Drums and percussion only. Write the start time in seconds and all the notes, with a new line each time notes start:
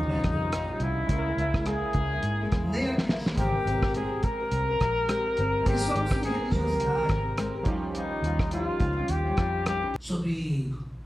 0.24 kick, cross-stick, closed hi-hat
0.52 cross-stick, closed hi-hat
0.80 closed hi-hat
1.09 kick, closed hi-hat
1.38 closed hi-hat
1.54 kick, cross-stick
1.66 cross-stick, closed hi-hat
1.93 kick, closed hi-hat
2.23 closed hi-hat
2.52 kick, cross-stick, closed hi-hat
2.98 snare
3.09 snare
3.26 snare
3.37 kick, closed hi-hat
3.67 closed hi-hat
3.83 kick, cross-stick
3.94 closed hi-hat
4.23 kick, closed hi-hat
4.51 closed hi-hat
4.81 kick, cross-stick, closed hi-hat
5.09 cross-stick, closed hi-hat
5.37 closed hi-hat
5.66 kick, closed hi-hat
5.96 closed hi-hat
6.11 kick, cross-stick
6.23 closed hi-hat
6.51 kick, closed hi-hat
6.80 closed hi-hat
7.09 kick, cross-stick, closed hi-hat
7.38 cross-stick, closed hi-hat
7.65 kick, closed hi-hat
7.95 closed hi-hat
8.24 closed hi-hat
8.39 kick, cross-stick
8.51 closed hi-hat
8.80 kick, closed hi-hat
9.08 closed hi-hat
9.37 kick, cross-stick, closed hi-hat
9.66 cross-stick, closed hi-hat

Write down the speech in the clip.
pregam o Evangelho. Nem acreditam no Evangelho. Eles falam sobre religiosidade, sobre